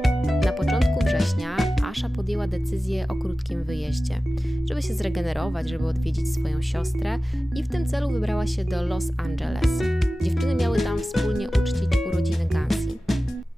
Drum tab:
HH |xxxxxxxxxx|----------|----------|----------|
SD |------o-o-|----------|----------|----------|
BD |o-o-oo---o|----------|----------|----------|

HH |----------|xxxxxxxxxx|xxxxxxxxxx|
SD |----------|-o---oooo-|-o--o-o-o-|
BD |----------|o-o-------|o-o-------|